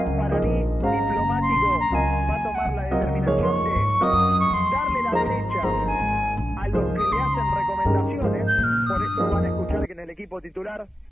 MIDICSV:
0, 0, Header, 1, 5, 480
1, 0, Start_track
1, 0, Tempo, 370370
1, 1047, Time_signature, 4, 2, 24, 8
1, 12776, End_track
2, 0, Start_track
2, 0, Title_t, "Flute"
2, 0, Program_c, 0, 73
2, 1086, Note_on_c, 0, 82, 82
2, 1798, Note_off_c, 0, 82, 0
2, 1835, Note_on_c, 0, 84, 104
2, 2278, Note_off_c, 0, 84, 0
2, 2329, Note_on_c, 0, 82, 100
2, 2518, Note_on_c, 0, 80, 83
2, 2538, Note_off_c, 0, 82, 0
2, 3301, Note_on_c, 0, 78, 85
2, 3320, Note_off_c, 0, 80, 0
2, 3461, Note_off_c, 0, 78, 0
2, 4440, Note_on_c, 0, 85, 94
2, 5225, Note_on_c, 0, 87, 121
2, 5244, Note_off_c, 0, 85, 0
2, 5686, Note_off_c, 0, 87, 0
2, 5702, Note_on_c, 0, 85, 104
2, 5876, Note_on_c, 0, 84, 90
2, 5896, Note_off_c, 0, 85, 0
2, 6644, Note_off_c, 0, 84, 0
2, 6666, Note_on_c, 0, 82, 107
2, 6760, Note_off_c, 0, 82, 0
2, 7125, Note_on_c, 0, 84, 83
2, 7308, Note_on_c, 0, 82, 82
2, 7327, Note_off_c, 0, 84, 0
2, 7601, Note_off_c, 0, 82, 0
2, 7609, Note_on_c, 0, 80, 87
2, 8211, Note_off_c, 0, 80, 0
2, 9039, Note_on_c, 0, 87, 100
2, 9231, Note_on_c, 0, 84, 88
2, 9251, Note_off_c, 0, 87, 0
2, 9516, Note_on_c, 0, 82, 96
2, 9536, Note_off_c, 0, 84, 0
2, 10171, Note_off_c, 0, 82, 0
2, 10981, Note_on_c, 0, 91, 109
2, 11191, Note_on_c, 0, 89, 97
2, 11211, Note_off_c, 0, 91, 0
2, 11484, Note_on_c, 0, 87, 90
2, 11504, Note_off_c, 0, 89, 0
2, 12115, Note_off_c, 0, 87, 0
2, 12776, End_track
3, 0, Start_track
3, 0, Title_t, "Upright piano"
3, 0, Program_c, 1, 0
3, 0, Note_on_c, 1, 54, 73
3, 0, Note_on_c, 1, 60, 68
3, 0, Note_on_c, 1, 65, 62
3, 0, Note_on_c, 1, 70, 70
3, 0, Note_on_c, 1, 75, 75
3, 365, Note_off_c, 1, 54, 0
3, 366, Note_off_c, 1, 60, 0
3, 366, Note_off_c, 1, 70, 0
3, 367, Note_off_c, 1, 65, 0
3, 369, Note_off_c, 1, 75, 0
3, 403, Note_on_c, 1, 58, 69
3, 409, Note_on_c, 1, 63, 65
3, 411, Note_on_c, 1, 53, 74
3, 413, Note_on_c, 1, 75, 83
3, 414, Note_on_c, 1, 68, 72
3, 1017, Note_off_c, 1, 58, 0
3, 1021, Note_off_c, 1, 63, 0
3, 1022, Note_off_c, 1, 53, 0
3, 1023, Note_off_c, 1, 68, 0
3, 1023, Note_off_c, 1, 75, 0
3, 1064, Note_on_c, 1, 56, 69
3, 1076, Note_on_c, 1, 66, 63
3, 1077, Note_on_c, 1, 61, 60
3, 1082, Note_on_c, 1, 72, 61
3, 1085, Note_on_c, 1, 77, 77
3, 1329, Note_off_c, 1, 56, 0
3, 1335, Note_off_c, 1, 61, 0
3, 1335, Note_off_c, 1, 66, 0
3, 1337, Note_off_c, 1, 72, 0
3, 1339, Note_off_c, 1, 77, 0
3, 2488, Note_on_c, 1, 54, 66
3, 2489, Note_on_c, 1, 60, 58
3, 2494, Note_on_c, 1, 70, 55
3, 2497, Note_on_c, 1, 65, 61
3, 2502, Note_on_c, 1, 75, 71
3, 2760, Note_off_c, 1, 54, 0
3, 2760, Note_off_c, 1, 60, 0
3, 2763, Note_off_c, 1, 70, 0
3, 2764, Note_off_c, 1, 65, 0
3, 2767, Note_off_c, 1, 75, 0
3, 3772, Note_on_c, 1, 60, 69
3, 3775, Note_on_c, 1, 54, 83
3, 3779, Note_on_c, 1, 65, 77
3, 3779, Note_on_c, 1, 70, 73
3, 3782, Note_on_c, 1, 75, 90
3, 4209, Note_off_c, 1, 60, 0
3, 4211, Note_off_c, 1, 54, 0
3, 4213, Note_off_c, 1, 65, 0
3, 4213, Note_off_c, 1, 70, 0
3, 4214, Note_off_c, 1, 75, 0
3, 4231, Note_on_c, 1, 58, 75
3, 4238, Note_on_c, 1, 53, 77
3, 4239, Note_on_c, 1, 63, 73
3, 4241, Note_on_c, 1, 68, 75
3, 4244, Note_on_c, 1, 73, 99
3, 4850, Note_off_c, 1, 58, 0
3, 4854, Note_off_c, 1, 53, 0
3, 4854, Note_off_c, 1, 63, 0
3, 4855, Note_off_c, 1, 68, 0
3, 4857, Note_off_c, 1, 73, 0
3, 5192, Note_on_c, 1, 60, 71
3, 5196, Note_on_c, 1, 54, 88
3, 5201, Note_on_c, 1, 70, 82
3, 5203, Note_on_c, 1, 65, 79
3, 5206, Note_on_c, 1, 75, 98
3, 5811, Note_off_c, 1, 60, 0
3, 5813, Note_off_c, 1, 54, 0
3, 5815, Note_off_c, 1, 70, 0
3, 5817, Note_off_c, 1, 65, 0
3, 5818, Note_off_c, 1, 75, 0
3, 6634, Note_on_c, 1, 53, 76
3, 6634, Note_on_c, 1, 63, 69
3, 6637, Note_on_c, 1, 58, 66
3, 6643, Note_on_c, 1, 68, 72
3, 6645, Note_on_c, 1, 72, 86
3, 6790, Note_off_c, 1, 53, 0
3, 6790, Note_off_c, 1, 63, 0
3, 6791, Note_off_c, 1, 58, 0
3, 6794, Note_off_c, 1, 68, 0
3, 6795, Note_off_c, 1, 72, 0
3, 7299, Note_on_c, 1, 58, 49
3, 7300, Note_on_c, 1, 53, 55
3, 7308, Note_on_c, 1, 68, 53
3, 7309, Note_on_c, 1, 63, 51
3, 7310, Note_on_c, 1, 72, 65
3, 8016, Note_off_c, 1, 53, 0
3, 8016, Note_off_c, 1, 58, 0
3, 8020, Note_off_c, 1, 68, 0
3, 8021, Note_off_c, 1, 63, 0
3, 8021, Note_off_c, 1, 72, 0
3, 8724, Note_on_c, 1, 53, 73
3, 8733, Note_on_c, 1, 58, 59
3, 8740, Note_on_c, 1, 63, 61
3, 8742, Note_on_c, 1, 72, 74
3, 8745, Note_on_c, 1, 68, 66
3, 8999, Note_off_c, 1, 53, 0
3, 9004, Note_off_c, 1, 58, 0
3, 9007, Note_off_c, 1, 63, 0
3, 9008, Note_off_c, 1, 72, 0
3, 9009, Note_off_c, 1, 68, 0
3, 10175, Note_on_c, 1, 56, 69
3, 10181, Note_on_c, 1, 51, 72
3, 10181, Note_on_c, 1, 61, 67
3, 10187, Note_on_c, 1, 67, 62
3, 10193, Note_on_c, 1, 70, 74
3, 10445, Note_off_c, 1, 56, 0
3, 10448, Note_off_c, 1, 51, 0
3, 10448, Note_off_c, 1, 61, 0
3, 10451, Note_off_c, 1, 67, 0
3, 10454, Note_off_c, 1, 70, 0
3, 10662, Note_on_c, 1, 58, 62
3, 10666, Note_on_c, 1, 53, 66
3, 10674, Note_on_c, 1, 63, 60
3, 10678, Note_on_c, 1, 68, 63
3, 10682, Note_on_c, 1, 72, 72
3, 10929, Note_off_c, 1, 58, 0
3, 10931, Note_off_c, 1, 53, 0
3, 10935, Note_off_c, 1, 63, 0
3, 10937, Note_off_c, 1, 68, 0
3, 10939, Note_off_c, 1, 72, 0
3, 11916, Note_on_c, 1, 53, 73
3, 11916, Note_on_c, 1, 58, 72
3, 11918, Note_on_c, 1, 63, 69
3, 11918, Note_on_c, 1, 68, 72
3, 11927, Note_on_c, 1, 75, 77
3, 12535, Note_off_c, 1, 53, 0
3, 12535, Note_off_c, 1, 58, 0
3, 12536, Note_off_c, 1, 63, 0
3, 12536, Note_off_c, 1, 68, 0
3, 12541, Note_off_c, 1, 75, 0
3, 12577, Note_on_c, 1, 61, 53
3, 12577, Note_on_c, 1, 70, 63
3, 12578, Note_on_c, 1, 56, 53
3, 12578, Note_on_c, 1, 67, 51
3, 12579, Note_on_c, 1, 51, 57
3, 12776, Note_off_c, 1, 51, 0
3, 12776, Note_off_c, 1, 56, 0
3, 12776, Note_off_c, 1, 61, 0
3, 12776, Note_off_c, 1, 67, 0
3, 12776, Note_off_c, 1, 70, 0
3, 12776, End_track
4, 0, Start_track
4, 0, Title_t, "Upright bass"
4, 0, Program_c, 2, 32
4, 77, Note_on_c, 2, 37, 81
4, 537, Note_off_c, 2, 37, 0
4, 544, Note_on_c, 2, 34, 95
4, 1021, Note_off_c, 2, 34, 0
4, 1037, Note_on_c, 2, 32, 81
4, 1501, Note_off_c, 2, 32, 0
4, 1509, Note_on_c, 2, 30, 84
4, 1982, Note_off_c, 2, 30, 0
4, 2000, Note_on_c, 2, 34, 88
4, 2461, Note_off_c, 2, 34, 0
4, 2469, Note_on_c, 2, 37, 83
4, 2942, Note_off_c, 2, 37, 0
4, 2957, Note_on_c, 2, 39, 83
4, 3426, Note_off_c, 2, 39, 0
4, 3436, Note_on_c, 2, 36, 92
4, 3902, Note_off_c, 2, 36, 0
4, 3910, Note_on_c, 2, 37, 89
4, 4377, Note_off_c, 2, 37, 0
4, 4385, Note_on_c, 2, 41, 99
4, 4860, Note_off_c, 2, 41, 0
4, 4869, Note_on_c, 2, 44, 80
4, 5158, Note_off_c, 2, 44, 0
4, 5348, Note_on_c, 2, 42, 92
4, 5822, Note_off_c, 2, 42, 0
4, 5838, Note_on_c, 2, 41, 92
4, 6124, Note_off_c, 2, 41, 0
4, 6327, Note_on_c, 2, 39, 95
4, 6792, Note_off_c, 2, 39, 0
4, 6808, Note_on_c, 2, 32, 76
4, 7273, Note_off_c, 2, 32, 0
4, 7290, Note_on_c, 2, 31, 90
4, 7754, Note_off_c, 2, 31, 0
4, 7767, Note_on_c, 2, 32, 85
4, 8232, Note_off_c, 2, 32, 0
4, 8255, Note_on_c, 2, 34, 88
4, 8411, Note_on_c, 2, 32, 62
4, 8431, Note_off_c, 2, 34, 0
4, 8565, Note_off_c, 2, 32, 0
4, 8572, Note_on_c, 2, 31, 68
4, 8719, Note_off_c, 2, 31, 0
4, 8739, Note_on_c, 2, 36, 73
4, 9016, Note_off_c, 2, 36, 0
4, 9222, Note_on_c, 2, 37, 84
4, 9681, Note_off_c, 2, 37, 0
4, 9701, Note_on_c, 2, 39, 82
4, 10161, Note_off_c, 2, 39, 0
4, 10170, Note_on_c, 2, 43, 88
4, 10635, Note_off_c, 2, 43, 0
4, 10645, Note_on_c, 2, 44, 85
4, 11112, Note_off_c, 2, 44, 0
4, 11120, Note_on_c, 2, 46, 92
4, 11590, Note_off_c, 2, 46, 0
4, 11606, Note_on_c, 2, 43, 88
4, 12063, Note_off_c, 2, 43, 0
4, 12071, Note_on_c, 2, 41, 86
4, 12545, Note_off_c, 2, 41, 0
4, 12553, Note_on_c, 2, 39, 84
4, 12708, Note_on_c, 2, 36, 63
4, 12727, Note_off_c, 2, 39, 0
4, 12776, Note_off_c, 2, 36, 0
4, 12776, End_track
5, 0, Start_track
5, 0, Title_t, "Muted upright bass strokes"
5, 5188, Note_on_c, 9, 29, 42
5, 5318, Note_off_c, 9, 29, 0
5, 6151, Note_on_c, 9, 29, 43
5, 6281, Note_off_c, 9, 29, 0
5, 9057, Note_on_c, 9, 29, 40
5, 9187, Note_off_c, 9, 29, 0
5, 12776, End_track
0, 0, End_of_file